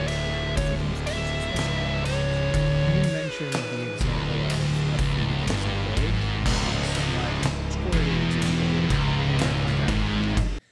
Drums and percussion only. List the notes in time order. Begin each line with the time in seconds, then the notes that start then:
0.08 ride
0.57 kick, ride
1.07 ride
1.56 snare, ride
2.05 ride
2.54 kick, ride
3.04 ride
3.52 snare, ride
4.01 kick, ride
4.50 ride
4.99 kick, ride
5.47 snare, ride
5.97 kick, ride
6.46 kick, crash
6.95 ride
7.43 snare, ride
7.92 kick, ride
8.42 ride
8.90 kick, ride
9.39 snare, ride
9.67 snare
9.88 kick, ride
10.37 kick, ride